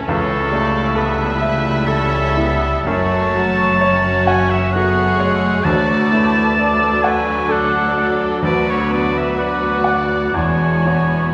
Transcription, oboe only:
X:1
M:3/4
L:1/16
Q:1/4=65
K:Amix
V:1 name="Oboe"
A4 B4 A4 | [K:F#m] a6 g e f4 | a6 g2 f3 z | d c d e f4 g4 |]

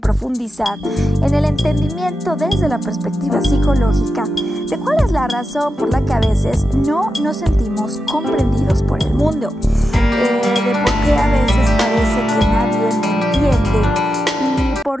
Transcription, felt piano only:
X:1
M:4/4
L:1/16
Q:"Swing 16ths" 1/4=97
K:Gdor
V:1 name="Felt piano"
z4 z [B,DFA]2 z8 z | z4 z [B,DFG]8- [B,DFG]3 | z4 z [CEGA]2 z8 z | z4 z [CEGA]8- [CEGA]3 |
z16 | z16 |]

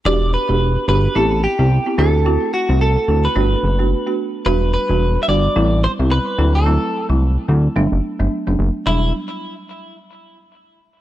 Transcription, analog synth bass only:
X:1
M:4/4
L:1/16
Q:"Swing 16ths" 1/4=109
K:Em
V:1 name="Analog synth bass" clef=bass
E,,,3 E,,,3 G,,,2 A,,,3 C,,2 z D,,2- | D,,2 z C,,3 D,,2 G,,,2 F,,,3 z3 | E,,,3 E,,,3 G,,,2 A,,,3 C,,2 z D,,2- | D,,2 z C,,3 D,,2 G,,, F,,, z G,,, z F,,, F,,, z |
E,,,2 z12 z2 |]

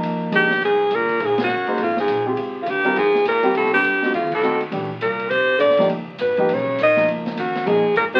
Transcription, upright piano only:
X:1
M:4/4
L:1/8
Q:"Swing" 1/4=204
K:Fm
V:1 name="Upright piano"
[F,B,EB]2 [F,B,EA] z4 z | z3 [B,EAc] z3 [CFGA]- | [CFGA]2 z [G,CFB] z3 [G,CFG]- | [G,CFG]2 z [=A,CE_G] z2 [A,CEG] z |
[=E,=A,=DG] z6 [F,B,_EG] | z3 [F,B,EG] z3 [F,B,EB]- | [F,B,EB]2 z2 [F,B,EA] z2 [G,CFG] |]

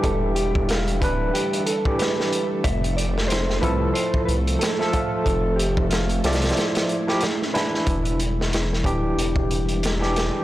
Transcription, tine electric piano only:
X:1
M:4/4
L:1/16
Q:"Swing 16ths" 1/4=92
K:Ephr
V:1 name="Tine electric piano"
[E,DG]6 [E,DB]4- [E,DB] [E,DG]4- [E,DG] | z6 [F,EA]6- [F,EA] [F,Ae]3- | [F,Ae]6 [F,de]4- [F,de] [F,EG] z2 [E,DE]2- | [E,DE]2 z4 [E,DG]6- [E,DG] [E,DG]3 |]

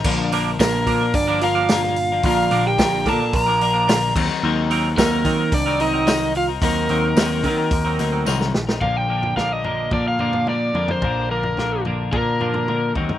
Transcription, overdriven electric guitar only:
X:1
M:4/4
L:1/16
Q:1/4=110
K:Bb
V:1 name="Overdriven electric guitar"
z4 B4 d2 f6 | f3 g3 a2 b6 z2 | z4 B4 d2 e4 f2 | B12 z4 |
f g3 f e3 d f3 d3 c- | c2 B4 z2 B6 z2 |]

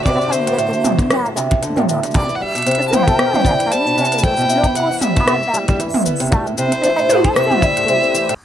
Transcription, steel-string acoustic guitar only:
X:1
M:4/4
L:1/16
Q:"Swing 16ths" 1/4=115
K:Clyd
V:1 name="Steel-string acoustic guitar" clef=bass
C,2 D, A,, A,, D, C, D, F, A,, C,2 D, A,, A,, D, | C, E, G, B,, C,2 E, B,, B,, E, C, E, G, B,, C,2 | E, B,, B,, E, C, E, G, B,, C, z G, G, E, z B, C, | G, A,, C, C E, A,, A,, E, C, E, G, A,, C, C E, A,, |]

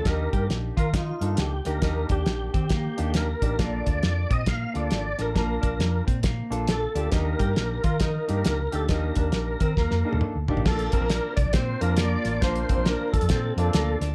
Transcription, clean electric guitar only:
X:1
M:4/4
L:1/8
Q:"Swing" 1/4=136
K:Bb
V:1 name="Clean electric guitar"
E G z F E2 z G | E D z C B,2 z D | B, D z C B,2 z D | B, D z C B,2 z D |
E G z F E2 z G | E D z C B,2 z D | B, C D2 C2 B,2 | B, C D2 C2 B, D |]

